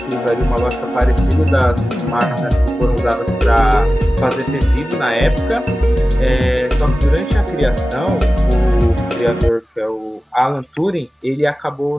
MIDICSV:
0, 0, Header, 1, 8, 480
1, 0, Start_track
1, 0, Tempo, 600000
1, 87, Time_signature, 4, 2, 24, 8
1, 7593, End_track
2, 0, Start_track
2, 0, Title_t, "Nylon-string guitar"
2, 0, Program_c, 0, 24
2, 1779, Note_on_c, 0, 75, 118
2, 2389, Note_off_c, 0, 75, 0
2, 2392, Note_on_c, 0, 73, 103
2, 2710, Note_off_c, 0, 73, 0
2, 2742, Note_on_c, 0, 68, 92
2, 2976, Note_off_c, 0, 68, 0
2, 2980, Note_on_c, 0, 70, 94
2, 3508, Note_off_c, 0, 70, 0
2, 3508, Note_on_c, 0, 68, 94
2, 3697, Note_off_c, 0, 68, 0
2, 3700, Note_on_c, 0, 71, 95
2, 3917, Note_off_c, 0, 71, 0
2, 3944, Note_on_c, 0, 73, 100
2, 4181, Note_off_c, 0, 73, 0
2, 4184, Note_on_c, 0, 75, 101
2, 4661, Note_on_c, 0, 70, 98
2, 4670, Note_off_c, 0, 75, 0
2, 5623, Note_on_c, 0, 73, 101
2, 5643, Note_off_c, 0, 70, 0
2, 6101, Note_off_c, 0, 73, 0
2, 6104, Note_on_c, 0, 75, 104
2, 6544, Note_off_c, 0, 75, 0
2, 6579, Note_on_c, 0, 75, 99
2, 6820, Note_off_c, 0, 75, 0
2, 6823, Note_on_c, 0, 73, 95
2, 7503, Note_off_c, 0, 73, 0
2, 7543, Note_on_c, 0, 75, 97
2, 7593, Note_off_c, 0, 75, 0
2, 7593, End_track
3, 0, Start_track
3, 0, Title_t, "Tine electric piano"
3, 0, Program_c, 1, 4
3, 0, Control_c, 1, 64, 127
3, 0, Note_on_c, 1, 58, 76
3, 0, Note_on_c, 1, 70, 70
3, 0, Note_on_c, 1, 73, 68
3, 0, Note_on_c, 1, 75, 70
3, 0, Note_on_c, 1, 77, 67
3, 0, Note_on_c, 1, 78, 83
3, 81, Note_off_c, 1, 58, 0
3, 81, Note_on_c, 1, 58, 80
3, 85, Note_off_c, 1, 70, 0
3, 85, Note_on_c, 1, 70, 72
3, 90, Note_off_c, 1, 73, 0
3, 90, Note_on_c, 1, 73, 76
3, 93, Note_off_c, 1, 75, 0
3, 93, Note_on_c, 1, 75, 74
3, 96, Note_off_c, 1, 77, 0
3, 96, Note_on_c, 1, 77, 73
3, 101, Note_off_c, 1, 78, 0
3, 101, Note_on_c, 1, 78, 87
3, 425, Note_off_c, 1, 58, 0
3, 427, Note_off_c, 1, 70, 0
3, 429, Note_off_c, 1, 73, 0
3, 431, Note_off_c, 1, 75, 0
3, 432, Note_off_c, 1, 77, 0
3, 435, Note_off_c, 1, 78, 0
3, 443, Note_on_c, 1, 58, 79
3, 452, Note_on_c, 1, 70, 72
3, 460, Note_on_c, 1, 73, 69
3, 469, Note_on_c, 1, 75, 66
3, 476, Note_on_c, 1, 77, 66
3, 484, Note_on_c, 1, 78, 87
3, 1738, Note_off_c, 1, 58, 0
3, 1742, Note_off_c, 1, 70, 0
3, 1746, Note_off_c, 1, 73, 0
3, 1751, Note_off_c, 1, 75, 0
3, 1754, Note_off_c, 1, 77, 0
3, 1758, Note_off_c, 1, 78, 0
3, 1761, Note_on_c, 1, 58, 88
3, 1765, Note_on_c, 1, 70, 81
3, 1769, Note_on_c, 1, 73, 78
3, 1773, Note_on_c, 1, 75, 84
3, 1778, Note_on_c, 1, 77, 86
3, 1782, Note_on_c, 1, 78, 97
3, 1978, Note_off_c, 1, 58, 0
3, 1980, Note_off_c, 1, 70, 0
3, 1982, Note_off_c, 1, 73, 0
3, 1984, Note_off_c, 1, 75, 0
3, 1987, Note_off_c, 1, 77, 0
3, 1989, Note_off_c, 1, 78, 0
3, 2000, Note_on_c, 1, 59, 77
3, 2006, Note_on_c, 1, 66, 79
3, 2010, Note_on_c, 1, 70, 69
3, 2015, Note_on_c, 1, 73, 72
3, 2017, Control_c, 1, 64, 0
3, 2021, Note_on_c, 1, 75, 85
3, 2166, Control_c, 1, 64, 127
3, 2344, Note_off_c, 1, 59, 0
3, 2347, Note_off_c, 1, 66, 0
3, 2349, Note_off_c, 1, 70, 0
3, 2352, Note_off_c, 1, 73, 0
3, 2355, Note_off_c, 1, 75, 0
3, 2362, Note_on_c, 1, 59, 75
3, 2371, Note_on_c, 1, 66, 70
3, 2382, Note_on_c, 1, 70, 70
3, 2391, Note_on_c, 1, 73, 69
3, 2401, Note_on_c, 1, 75, 84
3, 3893, Note_off_c, 1, 59, 0
3, 3897, Note_off_c, 1, 66, 0
3, 3903, Note_off_c, 1, 70, 0
3, 3907, Note_off_c, 1, 73, 0
3, 3912, Note_off_c, 1, 75, 0
3, 3920, Note_on_c, 1, 59, 82
3, 3926, Note_on_c, 1, 66, 73
3, 3929, Note_on_c, 1, 70, 73
3, 3935, Note_on_c, 1, 73, 73
3, 3938, Note_on_c, 1, 75, 92
3, 4264, Note_off_c, 1, 59, 0
3, 4267, Note_off_c, 1, 66, 0
3, 4268, Note_off_c, 1, 70, 0
3, 4272, Note_off_c, 1, 73, 0
3, 4273, Note_off_c, 1, 75, 0
3, 4281, Note_on_c, 1, 59, 78
3, 4291, Note_on_c, 1, 66, 74
3, 4302, Note_on_c, 1, 70, 68
3, 4311, Note_on_c, 1, 73, 72
3, 4321, Note_on_c, 1, 75, 85
3, 5812, Note_off_c, 1, 59, 0
3, 5817, Note_off_c, 1, 66, 0
3, 5823, Note_off_c, 1, 70, 0
3, 5827, Note_off_c, 1, 73, 0
3, 5832, Note_off_c, 1, 75, 0
3, 5841, Note_on_c, 1, 58, 86
3, 5845, Note_on_c, 1, 70, 78
3, 5849, Note_on_c, 1, 73, 75
3, 5854, Note_on_c, 1, 75, 81
3, 5857, Note_on_c, 1, 77, 76
3, 5859, Control_c, 1, 64, 0
3, 5861, Note_on_c, 1, 78, 92
3, 6022, Control_c, 1, 64, 127
3, 6185, Note_off_c, 1, 58, 0
3, 6186, Note_off_c, 1, 70, 0
3, 6188, Note_off_c, 1, 73, 0
3, 6191, Note_off_c, 1, 75, 0
3, 6192, Note_off_c, 1, 77, 0
3, 6194, Note_off_c, 1, 78, 0
3, 6200, Note_on_c, 1, 58, 73
3, 6207, Note_on_c, 1, 70, 72
3, 6216, Note_on_c, 1, 73, 70
3, 6224, Note_on_c, 1, 75, 70
3, 6233, Note_on_c, 1, 77, 74
3, 6240, Note_on_c, 1, 78, 84
3, 7593, Note_off_c, 1, 58, 0
3, 7593, Note_off_c, 1, 70, 0
3, 7593, Note_off_c, 1, 73, 0
3, 7593, Note_off_c, 1, 75, 0
3, 7593, Note_off_c, 1, 77, 0
3, 7593, Note_off_c, 1, 78, 0
3, 7593, End_track
4, 0, Start_track
4, 0, Title_t, "String section"
4, 0, Program_c, 2, 48
4, 0, Note_on_c, 2, 61, 76
4, 0, Note_on_c, 2, 63, 84
4, 0, Note_on_c, 2, 66, 78
4, 1975, Note_off_c, 2, 63, 0
4, 1977, Note_off_c, 2, 66, 0
4, 1978, Note_off_c, 2, 61, 0
4, 2009, Note_on_c, 2, 63, 81
4, 2010, Note_on_c, 2, 59, 69
4, 2010, Note_on_c, 2, 82, 77
4, 5817, Note_off_c, 2, 59, 0
4, 5817, Note_off_c, 2, 82, 0
4, 5849, Note_on_c, 2, 54, 86
4, 5850, Note_on_c, 2, 61, 75
4, 7593, Note_off_c, 2, 54, 0
4, 7593, Note_off_c, 2, 61, 0
4, 7593, Note_off_c, 2, 63, 0
4, 7593, End_track
5, 0, Start_track
5, 0, Title_t, "Synth pluck"
5, 0, Program_c, 3, 84
5, 0, Note_on_c, 3, 61, 76
5, 81, Note_off_c, 3, 61, 0
5, 217, Note_on_c, 3, 61, 102
5, 321, Note_off_c, 3, 61, 0
5, 460, Note_on_c, 3, 61, 75
5, 557, Note_off_c, 3, 61, 0
5, 699, Note_on_c, 3, 61, 73
5, 802, Note_off_c, 3, 61, 0
5, 941, Note_on_c, 3, 61, 96
5, 1043, Note_off_c, 3, 61, 0
5, 1181, Note_on_c, 3, 61, 78
5, 1277, Note_off_c, 3, 61, 0
5, 1421, Note_on_c, 3, 61, 74
5, 1523, Note_off_c, 3, 61, 0
5, 1658, Note_on_c, 3, 61, 98
5, 1761, Note_off_c, 3, 61, 0
5, 1900, Note_on_c, 3, 61, 75
5, 1997, Note_off_c, 3, 61, 0
5, 2139, Note_on_c, 3, 61, 107
5, 2242, Note_off_c, 3, 61, 0
5, 2379, Note_on_c, 3, 70, 72
5, 2438, Note_off_c, 3, 70, 0
5, 2620, Note_on_c, 3, 73, 98
5, 2722, Note_off_c, 3, 73, 0
5, 2860, Note_on_c, 3, 61, 96
5, 2962, Note_off_c, 3, 61, 0
5, 3100, Note_on_c, 3, 70, 81
5, 3158, Note_off_c, 3, 70, 0
5, 3337, Note_on_c, 3, 73, 102
5, 3441, Note_off_c, 3, 73, 0
5, 3577, Note_on_c, 3, 61, 99
5, 3681, Note_off_c, 3, 61, 0
5, 3818, Note_on_c, 3, 70, 74
5, 3877, Note_off_c, 3, 70, 0
5, 4057, Note_on_c, 3, 73, 104
5, 4161, Note_off_c, 3, 73, 0
5, 4296, Note_on_c, 3, 61, 101
5, 4400, Note_off_c, 3, 61, 0
5, 4537, Note_on_c, 3, 70, 74
5, 4597, Note_off_c, 3, 70, 0
5, 4776, Note_on_c, 3, 73, 100
5, 4881, Note_off_c, 3, 73, 0
5, 5016, Note_on_c, 3, 61, 100
5, 5120, Note_off_c, 3, 61, 0
5, 5256, Note_on_c, 3, 70, 81
5, 5316, Note_off_c, 3, 70, 0
5, 5497, Note_on_c, 3, 73, 104
5, 5601, Note_off_c, 3, 73, 0
5, 5736, Note_on_c, 3, 61, 102
5, 5841, Note_off_c, 3, 61, 0
5, 5977, Note_on_c, 3, 66, 81
5, 6036, Note_off_c, 3, 66, 0
5, 6216, Note_on_c, 3, 73, 108
5, 6320, Note_off_c, 3, 73, 0
5, 6456, Note_on_c, 3, 61, 96
5, 6560, Note_off_c, 3, 61, 0
5, 6695, Note_on_c, 3, 66, 71
5, 6756, Note_off_c, 3, 66, 0
5, 6937, Note_on_c, 3, 73, 98
5, 7041, Note_off_c, 3, 73, 0
5, 7176, Note_on_c, 3, 61, 99
5, 7281, Note_off_c, 3, 61, 0
5, 7417, Note_on_c, 3, 66, 73
5, 7477, Note_off_c, 3, 66, 0
5, 7593, End_track
6, 0, Start_track
6, 0, Title_t, "Analog synth bass"
6, 0, Program_c, 4, 38
6, 326, Note_on_c, 4, 29, 72
6, 429, Note_off_c, 4, 29, 0
6, 807, Note_on_c, 4, 34, 84
6, 910, Note_off_c, 4, 34, 0
6, 940, Note_on_c, 4, 32, 88
6, 1041, Note_off_c, 4, 32, 0
6, 1046, Note_on_c, 4, 41, 93
6, 1371, Note_off_c, 4, 41, 0
6, 1419, Note_on_c, 4, 46, 101
6, 1503, Note_off_c, 4, 46, 0
6, 2009, Note_on_c, 4, 35, 102
6, 2111, Note_off_c, 4, 35, 0
6, 2249, Note_on_c, 4, 30, 69
6, 2351, Note_off_c, 4, 30, 0
6, 2729, Note_on_c, 4, 35, 81
6, 2830, Note_off_c, 4, 35, 0
6, 2859, Note_on_c, 4, 30, 94
6, 3169, Note_off_c, 4, 30, 0
6, 3209, Note_on_c, 4, 30, 90
6, 3310, Note_off_c, 4, 30, 0
6, 3688, Note_on_c, 4, 35, 98
6, 3790, Note_off_c, 4, 35, 0
6, 4167, Note_on_c, 4, 30, 81
6, 4270, Note_off_c, 4, 30, 0
6, 4647, Note_on_c, 4, 35, 85
6, 4749, Note_off_c, 4, 35, 0
6, 4778, Note_on_c, 4, 30, 90
6, 5088, Note_off_c, 4, 30, 0
6, 5367, Note_on_c, 4, 30, 81
6, 5559, Note_off_c, 4, 30, 0
6, 5607, Note_on_c, 4, 35, 112
6, 5710, Note_off_c, 4, 35, 0
6, 5848, Note_on_c, 4, 34, 97
6, 5950, Note_off_c, 4, 34, 0
6, 6087, Note_on_c, 4, 29, 72
6, 6190, Note_off_c, 4, 29, 0
6, 6568, Note_on_c, 4, 34, 87
6, 6670, Note_off_c, 4, 34, 0
6, 6700, Note_on_c, 4, 32, 93
6, 7048, Note_on_c, 4, 41, 85
6, 7060, Note_off_c, 4, 32, 0
6, 7150, Note_off_c, 4, 41, 0
6, 7528, Note_on_c, 4, 34, 89
6, 7593, Note_off_c, 4, 34, 0
6, 7593, End_track
7, 0, Start_track
7, 0, Title_t, "Swell"
7, 0, Program_c, 5, 103
7, 1048, Note_on_c, 5, 60, 77
7, 2008, Note_off_c, 5, 60, 0
7, 7593, End_track
8, 0, Start_track
8, 0, Title_t, "Drums"
8, 89, Note_on_c, 9, 46, 54
8, 96, Note_on_c, 9, 69, 55
8, 169, Note_off_c, 9, 46, 0
8, 176, Note_off_c, 9, 69, 0
8, 221, Note_on_c, 9, 46, 32
8, 228, Note_on_c, 9, 69, 33
8, 301, Note_off_c, 9, 46, 0
8, 308, Note_off_c, 9, 69, 0
8, 324, Note_on_c, 9, 63, 89
8, 404, Note_off_c, 9, 63, 0
8, 460, Note_on_c, 9, 36, 55
8, 460, Note_on_c, 9, 46, 45
8, 467, Note_on_c, 9, 69, 62
8, 540, Note_off_c, 9, 36, 0
8, 540, Note_off_c, 9, 46, 0
8, 547, Note_off_c, 9, 69, 0
8, 568, Note_on_c, 9, 46, 59
8, 568, Note_on_c, 9, 75, 75
8, 575, Note_on_c, 9, 69, 52
8, 648, Note_off_c, 9, 46, 0
8, 648, Note_off_c, 9, 75, 0
8, 655, Note_off_c, 9, 69, 0
8, 707, Note_on_c, 9, 69, 30
8, 787, Note_off_c, 9, 69, 0
8, 807, Note_on_c, 9, 46, 32
8, 887, Note_off_c, 9, 46, 0
8, 935, Note_on_c, 9, 63, 58
8, 941, Note_on_c, 9, 46, 42
8, 946, Note_on_c, 9, 64, 96
8, 947, Note_on_c, 9, 69, 59
8, 1015, Note_off_c, 9, 63, 0
8, 1021, Note_off_c, 9, 46, 0
8, 1026, Note_off_c, 9, 64, 0
8, 1027, Note_off_c, 9, 69, 0
8, 1046, Note_on_c, 9, 46, 57
8, 1046, Note_on_c, 9, 48, 58
8, 1053, Note_on_c, 9, 69, 49
8, 1126, Note_off_c, 9, 46, 0
8, 1126, Note_off_c, 9, 48, 0
8, 1133, Note_off_c, 9, 69, 0
8, 1180, Note_on_c, 9, 48, 52
8, 1180, Note_on_c, 9, 75, 76
8, 1187, Note_on_c, 9, 69, 30
8, 1260, Note_off_c, 9, 48, 0
8, 1260, Note_off_c, 9, 75, 0
8, 1267, Note_off_c, 9, 69, 0
8, 1288, Note_on_c, 9, 36, 101
8, 1289, Note_on_c, 9, 46, 34
8, 1368, Note_off_c, 9, 36, 0
8, 1369, Note_off_c, 9, 46, 0
8, 1417, Note_on_c, 9, 64, 94
8, 1421, Note_on_c, 9, 46, 43
8, 1421, Note_on_c, 9, 47, 62
8, 1428, Note_on_c, 9, 69, 61
8, 1497, Note_off_c, 9, 64, 0
8, 1501, Note_off_c, 9, 46, 0
8, 1501, Note_off_c, 9, 47, 0
8, 1508, Note_off_c, 9, 69, 0
8, 1528, Note_on_c, 9, 38, 75
8, 1528, Note_on_c, 9, 46, 41
8, 1528, Note_on_c, 9, 47, 80
8, 1535, Note_on_c, 9, 69, 52
8, 1594, Note_off_c, 9, 46, 0
8, 1594, Note_on_c, 9, 46, 55
8, 1608, Note_off_c, 9, 38, 0
8, 1608, Note_off_c, 9, 47, 0
8, 1615, Note_off_c, 9, 69, 0
8, 1656, Note_on_c, 9, 63, 83
8, 1666, Note_on_c, 9, 69, 31
8, 1674, Note_off_c, 9, 46, 0
8, 1736, Note_off_c, 9, 63, 0
8, 1746, Note_off_c, 9, 69, 0
8, 1768, Note_on_c, 9, 45, 99
8, 1768, Note_on_c, 9, 46, 63
8, 1768, Note_on_c, 9, 75, 82
8, 1848, Note_off_c, 9, 45, 0
8, 1848, Note_off_c, 9, 46, 0
8, 1848, Note_off_c, 9, 75, 0
8, 1899, Note_on_c, 9, 45, 78
8, 1899, Note_on_c, 9, 46, 45
8, 1906, Note_on_c, 9, 69, 61
8, 1979, Note_off_c, 9, 45, 0
8, 1979, Note_off_c, 9, 46, 0
8, 1986, Note_off_c, 9, 69, 0
8, 2008, Note_on_c, 9, 36, 116
8, 2009, Note_on_c, 9, 46, 57
8, 2015, Note_on_c, 9, 69, 57
8, 2088, Note_off_c, 9, 36, 0
8, 2089, Note_off_c, 9, 46, 0
8, 2095, Note_off_c, 9, 69, 0
8, 2140, Note_on_c, 9, 46, 33
8, 2147, Note_on_c, 9, 69, 35
8, 2220, Note_off_c, 9, 46, 0
8, 2227, Note_off_c, 9, 69, 0
8, 2249, Note_on_c, 9, 63, 86
8, 2329, Note_off_c, 9, 63, 0
8, 2380, Note_on_c, 9, 46, 44
8, 2381, Note_on_c, 9, 36, 62
8, 2387, Note_on_c, 9, 69, 64
8, 2460, Note_off_c, 9, 46, 0
8, 2461, Note_off_c, 9, 36, 0
8, 2467, Note_off_c, 9, 69, 0
8, 2488, Note_on_c, 9, 46, 55
8, 2495, Note_on_c, 9, 69, 56
8, 2568, Note_off_c, 9, 46, 0
8, 2575, Note_off_c, 9, 69, 0
8, 2621, Note_on_c, 9, 64, 97
8, 2627, Note_on_c, 9, 69, 30
8, 2701, Note_off_c, 9, 64, 0
8, 2707, Note_off_c, 9, 69, 0
8, 2728, Note_on_c, 9, 38, 84
8, 2808, Note_off_c, 9, 38, 0
8, 2860, Note_on_c, 9, 46, 45
8, 2863, Note_on_c, 9, 63, 61
8, 2867, Note_on_c, 9, 69, 64
8, 2940, Note_off_c, 9, 46, 0
8, 2943, Note_off_c, 9, 63, 0
8, 2947, Note_off_c, 9, 69, 0
8, 2969, Note_on_c, 9, 46, 59
8, 2976, Note_on_c, 9, 69, 57
8, 3049, Note_off_c, 9, 46, 0
8, 3056, Note_off_c, 9, 69, 0
8, 3107, Note_on_c, 9, 69, 33
8, 3187, Note_off_c, 9, 69, 0
8, 3208, Note_on_c, 9, 36, 105
8, 3209, Note_on_c, 9, 46, 34
8, 3288, Note_off_c, 9, 36, 0
8, 3289, Note_off_c, 9, 46, 0
8, 3339, Note_on_c, 9, 64, 87
8, 3342, Note_on_c, 9, 46, 44
8, 3348, Note_on_c, 9, 69, 64
8, 3419, Note_off_c, 9, 64, 0
8, 3422, Note_off_c, 9, 46, 0
8, 3428, Note_off_c, 9, 69, 0
8, 3450, Note_on_c, 9, 38, 81
8, 3450, Note_on_c, 9, 46, 43
8, 3456, Note_on_c, 9, 69, 52
8, 3517, Note_off_c, 9, 46, 0
8, 3517, Note_on_c, 9, 46, 52
8, 3530, Note_off_c, 9, 38, 0
8, 3536, Note_off_c, 9, 69, 0
8, 3578, Note_on_c, 9, 63, 94
8, 3587, Note_on_c, 9, 69, 35
8, 3597, Note_off_c, 9, 46, 0
8, 3658, Note_off_c, 9, 63, 0
8, 3667, Note_off_c, 9, 69, 0
8, 3688, Note_on_c, 9, 36, 102
8, 3689, Note_on_c, 9, 46, 62
8, 3768, Note_off_c, 9, 36, 0
8, 3769, Note_off_c, 9, 46, 0
8, 3821, Note_on_c, 9, 46, 47
8, 3828, Note_on_c, 9, 69, 65
8, 3901, Note_off_c, 9, 46, 0
8, 3908, Note_off_c, 9, 69, 0
8, 3928, Note_on_c, 9, 46, 54
8, 3935, Note_on_c, 9, 69, 59
8, 4008, Note_off_c, 9, 46, 0
8, 4015, Note_off_c, 9, 69, 0
8, 4060, Note_on_c, 9, 46, 31
8, 4067, Note_on_c, 9, 69, 34
8, 4140, Note_off_c, 9, 46, 0
8, 4147, Note_off_c, 9, 69, 0
8, 4165, Note_on_c, 9, 63, 100
8, 4245, Note_off_c, 9, 63, 0
8, 4298, Note_on_c, 9, 46, 46
8, 4300, Note_on_c, 9, 36, 66
8, 4305, Note_on_c, 9, 69, 67
8, 4378, Note_off_c, 9, 46, 0
8, 4380, Note_off_c, 9, 36, 0
8, 4385, Note_off_c, 9, 69, 0
8, 4406, Note_on_c, 9, 46, 56
8, 4413, Note_on_c, 9, 69, 55
8, 4486, Note_off_c, 9, 46, 0
8, 4493, Note_off_c, 9, 69, 0
8, 4537, Note_on_c, 9, 64, 91
8, 4538, Note_on_c, 9, 75, 60
8, 4545, Note_on_c, 9, 69, 34
8, 4617, Note_off_c, 9, 64, 0
8, 4618, Note_off_c, 9, 75, 0
8, 4625, Note_off_c, 9, 69, 0
8, 4773, Note_on_c, 9, 63, 72
8, 4778, Note_on_c, 9, 46, 42
8, 4784, Note_on_c, 9, 69, 67
8, 4853, Note_off_c, 9, 63, 0
8, 4858, Note_off_c, 9, 46, 0
8, 4864, Note_off_c, 9, 69, 0
8, 4887, Note_on_c, 9, 46, 56
8, 4894, Note_on_c, 9, 69, 54
8, 4967, Note_off_c, 9, 46, 0
8, 4974, Note_off_c, 9, 69, 0
8, 5027, Note_on_c, 9, 69, 33
8, 5107, Note_off_c, 9, 69, 0
8, 5125, Note_on_c, 9, 64, 79
8, 5127, Note_on_c, 9, 36, 107
8, 5129, Note_on_c, 9, 46, 31
8, 5205, Note_off_c, 9, 64, 0
8, 5207, Note_off_c, 9, 36, 0
8, 5209, Note_off_c, 9, 46, 0
8, 5260, Note_on_c, 9, 46, 43
8, 5266, Note_on_c, 9, 69, 67
8, 5340, Note_off_c, 9, 46, 0
8, 5346, Note_off_c, 9, 69, 0
8, 5368, Note_on_c, 9, 38, 83
8, 5368, Note_on_c, 9, 46, 43
8, 5375, Note_on_c, 9, 69, 53
8, 5434, Note_off_c, 9, 46, 0
8, 5434, Note_on_c, 9, 46, 58
8, 5448, Note_off_c, 9, 38, 0
8, 5455, Note_off_c, 9, 69, 0
8, 5502, Note_on_c, 9, 63, 103
8, 5507, Note_on_c, 9, 69, 34
8, 5514, Note_off_c, 9, 46, 0
8, 5582, Note_off_c, 9, 63, 0
8, 5587, Note_off_c, 9, 69, 0
8, 5607, Note_on_c, 9, 64, 76
8, 5608, Note_on_c, 9, 46, 57
8, 5687, Note_off_c, 9, 64, 0
8, 5688, Note_off_c, 9, 46, 0
8, 5741, Note_on_c, 9, 46, 45
8, 5748, Note_on_c, 9, 69, 67
8, 5821, Note_off_c, 9, 46, 0
8, 5828, Note_off_c, 9, 69, 0
8, 5846, Note_on_c, 9, 36, 122
8, 5850, Note_on_c, 9, 46, 58
8, 5856, Note_on_c, 9, 69, 61
8, 5926, Note_off_c, 9, 36, 0
8, 5930, Note_off_c, 9, 46, 0
8, 5936, Note_off_c, 9, 69, 0
8, 5982, Note_on_c, 9, 46, 29
8, 5989, Note_on_c, 9, 69, 37
8, 6062, Note_off_c, 9, 46, 0
8, 6069, Note_off_c, 9, 69, 0
8, 6089, Note_on_c, 9, 63, 88
8, 6169, Note_off_c, 9, 63, 0
8, 6219, Note_on_c, 9, 36, 62
8, 6222, Note_on_c, 9, 46, 42
8, 6229, Note_on_c, 9, 69, 71
8, 6299, Note_off_c, 9, 36, 0
8, 6302, Note_off_c, 9, 46, 0
8, 6309, Note_off_c, 9, 69, 0
8, 6330, Note_on_c, 9, 46, 54
8, 6336, Note_on_c, 9, 69, 60
8, 6410, Note_off_c, 9, 46, 0
8, 6416, Note_off_c, 9, 69, 0
8, 6462, Note_on_c, 9, 64, 81
8, 6468, Note_on_c, 9, 69, 35
8, 6542, Note_off_c, 9, 64, 0
8, 6548, Note_off_c, 9, 69, 0
8, 6570, Note_on_c, 9, 38, 80
8, 6650, Note_off_c, 9, 38, 0
8, 6699, Note_on_c, 9, 63, 69
8, 6702, Note_on_c, 9, 46, 45
8, 6709, Note_on_c, 9, 69, 70
8, 6779, Note_off_c, 9, 63, 0
8, 6782, Note_off_c, 9, 46, 0
8, 6789, Note_off_c, 9, 69, 0
8, 6810, Note_on_c, 9, 46, 54
8, 6817, Note_on_c, 9, 69, 56
8, 6890, Note_off_c, 9, 46, 0
8, 6897, Note_off_c, 9, 69, 0
8, 6950, Note_on_c, 9, 69, 34
8, 7030, Note_off_c, 9, 69, 0
8, 7047, Note_on_c, 9, 36, 119
8, 7050, Note_on_c, 9, 46, 30
8, 7127, Note_off_c, 9, 36, 0
8, 7130, Note_off_c, 9, 46, 0
8, 7181, Note_on_c, 9, 46, 41
8, 7186, Note_on_c, 9, 64, 82
8, 7188, Note_on_c, 9, 69, 69
8, 7261, Note_off_c, 9, 46, 0
8, 7266, Note_off_c, 9, 64, 0
8, 7268, Note_off_c, 9, 69, 0
8, 7288, Note_on_c, 9, 38, 80
8, 7288, Note_on_c, 9, 46, 39
8, 7294, Note_on_c, 9, 69, 56
8, 7353, Note_off_c, 9, 46, 0
8, 7353, Note_on_c, 9, 46, 51
8, 7368, Note_off_c, 9, 38, 0
8, 7374, Note_off_c, 9, 69, 0
8, 7418, Note_on_c, 9, 63, 92
8, 7426, Note_on_c, 9, 69, 34
8, 7433, Note_off_c, 9, 46, 0
8, 7498, Note_off_c, 9, 63, 0
8, 7506, Note_off_c, 9, 69, 0
8, 7527, Note_on_c, 9, 36, 109
8, 7527, Note_on_c, 9, 46, 57
8, 7593, Note_off_c, 9, 36, 0
8, 7593, Note_off_c, 9, 46, 0
8, 7593, End_track
0, 0, End_of_file